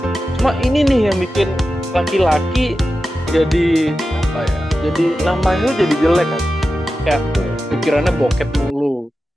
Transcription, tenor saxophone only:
0, 0, Header, 1, 2, 480
1, 0, Start_track
1, 0, Tempo, 480000
1, 1592, Time_signature, 4, 2, 24, 8
1, 8703, End_track
2, 0, Start_track
2, 0, Title_t, "Tenor saxophone"
2, 0, Program_c, 0, 66
2, 4006, Note_on_c, 0, 65, 82
2, 4248, Note_on_c, 0, 63, 80
2, 4263, Note_off_c, 0, 65, 0
2, 4731, Note_on_c, 0, 62, 80
2, 4746, Note_off_c, 0, 63, 0
2, 4974, Note_on_c, 0, 60, 80
2, 4989, Note_off_c, 0, 62, 0
2, 5203, Note_off_c, 0, 60, 0
2, 5220, Note_on_c, 0, 62, 81
2, 5430, Note_off_c, 0, 62, 0
2, 5452, Note_on_c, 0, 63, 92
2, 5689, Note_on_c, 0, 65, 87
2, 5704, Note_off_c, 0, 63, 0
2, 5930, Note_on_c, 0, 67, 90
2, 5945, Note_off_c, 0, 65, 0
2, 6881, Note_off_c, 0, 67, 0
2, 8703, End_track
0, 0, End_of_file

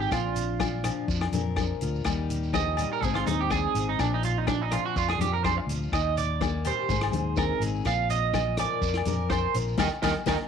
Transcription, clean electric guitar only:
0, 0, Header, 1, 3, 480
1, 0, Start_track
1, 0, Tempo, 483481
1, 119, Time_signature, 4, 2, 24, 8
1, 10403, End_track
2, 0, Start_track
2, 0, Title_t, "Clean electric guitar"
2, 0, Program_c, 0, 27
2, 4, Note_on_c, 0, 67, 85
2, 114, Note_off_c, 0, 67, 0
2, 118, Note_on_c, 0, 65, 59
2, 1041, Note_off_c, 0, 65, 0
2, 2525, Note_on_c, 0, 75, 85
2, 2867, Note_off_c, 0, 75, 0
2, 2905, Note_on_c, 0, 70, 75
2, 3008, Note_off_c, 0, 70, 0
2, 3008, Note_on_c, 0, 68, 81
2, 3131, Note_off_c, 0, 68, 0
2, 3131, Note_on_c, 0, 65, 84
2, 3239, Note_off_c, 0, 65, 0
2, 3243, Note_on_c, 0, 63, 93
2, 3368, Note_off_c, 0, 63, 0
2, 3382, Note_on_c, 0, 67, 90
2, 3487, Note_off_c, 0, 67, 0
2, 3491, Note_on_c, 0, 68, 94
2, 3832, Note_off_c, 0, 68, 0
2, 3864, Note_on_c, 0, 63, 83
2, 3969, Note_off_c, 0, 63, 0
2, 3983, Note_on_c, 0, 62, 68
2, 4099, Note_off_c, 0, 62, 0
2, 4112, Note_on_c, 0, 63, 89
2, 4213, Note_off_c, 0, 63, 0
2, 4218, Note_on_c, 0, 65, 91
2, 4347, Note_off_c, 0, 65, 0
2, 4347, Note_on_c, 0, 63, 71
2, 4441, Note_off_c, 0, 63, 0
2, 4445, Note_on_c, 0, 62, 84
2, 4581, Note_off_c, 0, 62, 0
2, 4581, Note_on_c, 0, 63, 85
2, 4688, Note_off_c, 0, 63, 0
2, 4694, Note_on_c, 0, 65, 84
2, 4815, Note_off_c, 0, 65, 0
2, 4822, Note_on_c, 0, 66, 104
2, 4929, Note_off_c, 0, 66, 0
2, 4939, Note_on_c, 0, 65, 89
2, 5055, Note_off_c, 0, 65, 0
2, 5059, Note_on_c, 0, 68, 97
2, 5167, Note_off_c, 0, 68, 0
2, 5175, Note_on_c, 0, 67, 103
2, 5293, Note_off_c, 0, 67, 0
2, 5297, Note_on_c, 0, 70, 85
2, 5399, Note_off_c, 0, 70, 0
2, 5403, Note_on_c, 0, 72, 74
2, 5530, Note_off_c, 0, 72, 0
2, 5892, Note_on_c, 0, 75, 75
2, 6123, Note_off_c, 0, 75, 0
2, 6133, Note_on_c, 0, 74, 78
2, 6577, Note_off_c, 0, 74, 0
2, 6622, Note_on_c, 0, 72, 93
2, 7294, Note_off_c, 0, 72, 0
2, 7329, Note_on_c, 0, 70, 77
2, 7561, Note_off_c, 0, 70, 0
2, 7811, Note_on_c, 0, 77, 94
2, 8041, Note_off_c, 0, 77, 0
2, 8047, Note_on_c, 0, 75, 95
2, 8491, Note_off_c, 0, 75, 0
2, 8535, Note_on_c, 0, 74, 90
2, 9208, Note_off_c, 0, 74, 0
2, 9235, Note_on_c, 0, 72, 84
2, 9470, Note_off_c, 0, 72, 0
2, 9720, Note_on_c, 0, 70, 76
2, 9724, Note_on_c, 0, 75, 74
2, 9729, Note_on_c, 0, 79, 70
2, 9803, Note_off_c, 0, 70, 0
2, 9803, Note_off_c, 0, 75, 0
2, 9803, Note_off_c, 0, 79, 0
2, 9955, Note_on_c, 0, 70, 101
2, 9957, Note_on_c, 0, 79, 78
2, 9958, Note_on_c, 0, 75, 94
2, 10038, Note_off_c, 0, 79, 0
2, 10039, Note_off_c, 0, 70, 0
2, 10040, Note_off_c, 0, 75, 0
2, 10200, Note_on_c, 0, 70, 101
2, 10205, Note_on_c, 0, 75, 82
2, 10208, Note_on_c, 0, 79, 87
2, 10282, Note_off_c, 0, 70, 0
2, 10282, Note_off_c, 0, 79, 0
2, 10283, Note_off_c, 0, 75, 0
2, 10403, End_track
3, 0, Start_track
3, 0, Title_t, "Muted clean electric guitar strokes"
3, 5538, Note_on_c, 9, 29, 88
3, 5637, Note_off_c, 9, 29, 0
3, 10403, End_track
0, 0, End_of_file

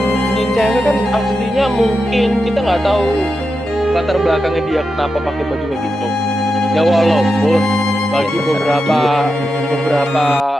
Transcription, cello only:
0, 0, Header, 1, 2, 480
1, 0, Start_track
1, 0, Key_signature, -4, "major"
1, 0, Tempo, 867052
1, 329, Tempo, 953895
1, 809, Tempo, 1045296
1, 1289, Time_signature, 3, 2, 24, 8
1, 2729, Tempo, 878477
1, 3209, Tempo, 840336
1, 4649, Tempo, 904977
1, 5323, End_track
2, 0, Start_track
2, 0, Title_t, "Cello"
2, 0, Program_c, 0, 42
2, 0, Note_on_c, 0, 36, 81
2, 270, Note_off_c, 0, 36, 0
2, 321, Note_on_c, 0, 36, 80
2, 746, Note_off_c, 0, 36, 0
2, 804, Note_on_c, 0, 37, 75
2, 1229, Note_off_c, 0, 37, 0
2, 1285, Note_on_c, 0, 39, 68
2, 1717, Note_off_c, 0, 39, 0
2, 1774, Note_on_c, 0, 39, 70
2, 2197, Note_off_c, 0, 39, 0
2, 2251, Note_on_c, 0, 39, 61
2, 2678, Note_off_c, 0, 39, 0
2, 2730, Note_on_c, 0, 44, 69
2, 4144, Note_off_c, 0, 44, 0
2, 4161, Note_on_c, 0, 49, 72
2, 5323, Note_off_c, 0, 49, 0
2, 5323, End_track
0, 0, End_of_file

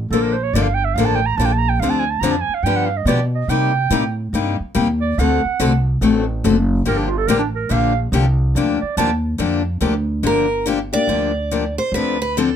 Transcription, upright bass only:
0, 0, Header, 1, 3, 480
1, 0, Start_track
1, 0, Key_signature, -2, "minor"
1, 0, Tempo, 422238
1, 127, Time_signature, 4, 2, 24, 8
1, 14273, End_track
2, 0, Start_track
2, 0, Title_t, "Upright bass"
2, 0, Program_c, 0, 32
2, 119, Note_on_c, 0, 34, 86
2, 588, Note_off_c, 0, 34, 0
2, 607, Note_on_c, 0, 31, 92
2, 1072, Note_off_c, 0, 31, 0
2, 1087, Note_on_c, 0, 33, 92
2, 1552, Note_off_c, 0, 33, 0
2, 1564, Note_on_c, 0, 34, 104
2, 2030, Note_off_c, 0, 34, 0
2, 2039, Note_on_c, 0, 38, 89
2, 2507, Note_off_c, 0, 38, 0
2, 2515, Note_on_c, 0, 41, 86
2, 2805, Note_off_c, 0, 41, 0
2, 2988, Note_on_c, 0, 43, 82
2, 3461, Note_off_c, 0, 43, 0
2, 3472, Note_on_c, 0, 47, 95
2, 3942, Note_off_c, 0, 47, 0
2, 3954, Note_on_c, 0, 48, 83
2, 4423, Note_off_c, 0, 48, 0
2, 4434, Note_on_c, 0, 45, 81
2, 4903, Note_off_c, 0, 45, 0
2, 4921, Note_on_c, 0, 43, 88
2, 5206, Note_off_c, 0, 43, 0
2, 5403, Note_on_c, 0, 39, 100
2, 5867, Note_off_c, 0, 39, 0
2, 5887, Note_on_c, 0, 38, 93
2, 6170, Note_off_c, 0, 38, 0
2, 6362, Note_on_c, 0, 36, 93
2, 6826, Note_off_c, 0, 36, 0
2, 6835, Note_on_c, 0, 33, 94
2, 7302, Note_off_c, 0, 33, 0
2, 7326, Note_on_c, 0, 30, 112
2, 7788, Note_off_c, 0, 30, 0
2, 7798, Note_on_c, 0, 31, 90
2, 8264, Note_off_c, 0, 31, 0
2, 8274, Note_on_c, 0, 33, 86
2, 8741, Note_off_c, 0, 33, 0
2, 8756, Note_on_c, 0, 34, 91
2, 9223, Note_off_c, 0, 34, 0
2, 9231, Note_on_c, 0, 36, 106
2, 9700, Note_off_c, 0, 36, 0
2, 9720, Note_on_c, 0, 38, 98
2, 10006, Note_off_c, 0, 38, 0
2, 10196, Note_on_c, 0, 39, 100
2, 10664, Note_off_c, 0, 39, 0
2, 10673, Note_on_c, 0, 41, 90
2, 11143, Note_off_c, 0, 41, 0
2, 11155, Note_on_c, 0, 38, 109
2, 11624, Note_off_c, 0, 38, 0
2, 11630, Note_on_c, 0, 31, 81
2, 12405, Note_off_c, 0, 31, 0
2, 12589, Note_on_c, 0, 38, 84
2, 13367, Note_off_c, 0, 38, 0
2, 13549, Note_on_c, 0, 38, 86
2, 14273, Note_off_c, 0, 38, 0
2, 14273, End_track
3, 0, Start_track
3, 0, Title_t, "Muted upright bass strokes"
3, 2828, Note_on_c, 9, 29, 36
3, 2942, Note_off_c, 9, 29, 0
3, 5231, Note_on_c, 9, 29, 43
3, 5345, Note_off_c, 9, 29, 0
3, 6192, Note_on_c, 9, 29, 42
3, 6306, Note_off_c, 9, 29, 0
3, 10032, Note_on_c, 9, 29, 48
3, 10146, Note_off_c, 9, 29, 0
3, 14273, End_track
0, 0, End_of_file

